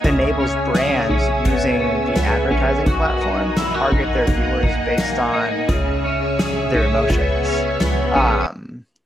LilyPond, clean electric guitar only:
\new Staff \with { instrumentName = "Clean electric guitar" } { \time 4/4 \key cis \dorian \tempo 4 = 85 <cis gis'>8 cis'8 gis'8 cis'8 b8 cis'8 b8 cis'8 | fis'8 dis'8 e'16 fis'16 dis'8 ais8 dis'8 ais8 dis'8 | <cis gis'>8 cis'8 gis'8 cis'8 b8 cis'8 b8 cis'8 | }